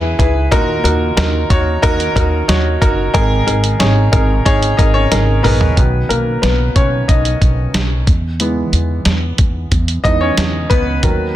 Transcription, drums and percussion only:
0.19 kick, closed hi-hat
0.52 kick, closed hi-hat
0.85 closed hi-hat
1.17 snare, closed hi-hat
1.50 kick, closed hi-hat
1.83 kick, closed hi-hat
2.00 closed hi-hat
2.16 kick, closed hi-hat
2.49 snare, closed hi-hat
2.82 kick, closed hi-hat
3.14 kick, closed hi-hat
3.48 closed hi-hat
3.64 closed hi-hat
3.80 snare, closed hi-hat
4.13 kick, closed hi-hat
4.46 kick, closed hi-hat
4.63 closed hi-hat
4.79 kick, closed hi-hat
5.12 snare, closed hi-hat
5.44 mid tom, open hi-hat
5.61 floor tom
5.77 kick, closed hi-hat
6.10 closed hi-hat
6.43 snare, closed hi-hat
6.76 kick, closed hi-hat
7.09 kick, closed hi-hat
7.25 closed hi-hat
7.42 kick, closed hi-hat
7.74 snare, closed hi-hat
8.07 kick, closed hi-hat
8.40 closed hi-hat
8.73 closed hi-hat
9.05 snare, closed hi-hat
9.38 kick, closed hi-hat
9.72 kick, closed hi-hat
9.88 closed hi-hat
10.05 kick, closed hi-hat
10.37 snare, closed hi-hat
10.70 kick, closed hi-hat
11.03 kick, closed hi-hat

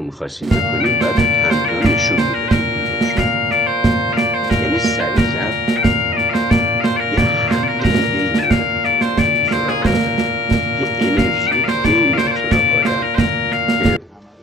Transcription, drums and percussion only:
0.51 concert bass drum, snare
0.85 snare
1.01 snare
1.18 concert bass drum, snare
1.51 snare
1.84 concert bass drum, snare
2.18 snare
2.51 concert bass drum, snare
2.84 snare
3.01 snare
3.18 concert bass drum, snare
3.51 snare
3.84 concert bass drum, snare
4.17 snare
4.51 concert bass drum, snare
4.84 snare
5.18 concert bass drum, snare
5.51 snare
5.68 snare
5.84 concert bass drum, snare
6.18 snare
6.35 snare
6.51 concert bass drum, snare
6.84 snare
7.18 concert bass drum, snare
7.51 snare
7.85 concert bass drum, snare
8.18 snare
8.34 snare
8.51 concert bass drum, snare
8.84 snare
9.01 snare
9.18 concert bass drum, snare
9.34 snare
9.51 snare
9.68 snare
9.85 concert bass drum, snare
10.18 snare
10.51 concert bass drum, snare
10.85 snare
11.01 snare
11.18 concert bass drum, snare
11.51 snare
11.68 snare
11.85 concert bass drum, snare
12.18 snare
12.51 concert bass drum, snare
12.85 snare
13.18 concert bass drum, snare
13.52 snare
13.68 snare
13.85 concert bass drum, snare

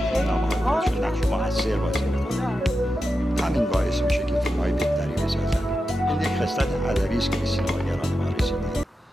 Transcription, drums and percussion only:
0.15 closed hi-hat
0.50 cross-stick, closed hi-hat
0.86 kick, cross-stick, closed hi-hat
1.23 kick, closed hi-hat
1.58 cross-stick, closed hi-hat
1.93 cross-stick, closed hi-hat
2.31 closed hi-hat
2.66 kick, closed hi-hat
3.02 closed hi-hat
3.37 cross-stick, closed hi-hat
3.73 kick, closed hi-hat
4.10 kick, closed hi-hat
4.45 cross-stick, closed hi-hat
4.80 cross-stick, closed hi-hat
5.17 closed hi-hat
5.52 kick, closed hi-hat
5.88 closed hi-hat
6.24 cross-stick, closed hi-hat
6.60 kick, cross-stick, closed hi-hat
6.96 kick, closed hi-hat
7.32 cross-stick, closed hi-hat
7.67 cross-stick, closed hi-hat
8.04 closed hi-hat
8.39 kick, closed hi-hat
8.75 closed hi-hat

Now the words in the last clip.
فیلم نامه های خودشون نقش موثر بازی می‌کنن. همین باعث میشه که فیلم های بهتری بسازن. این یک خصلت ادبی است که به سینماگران ما رسیده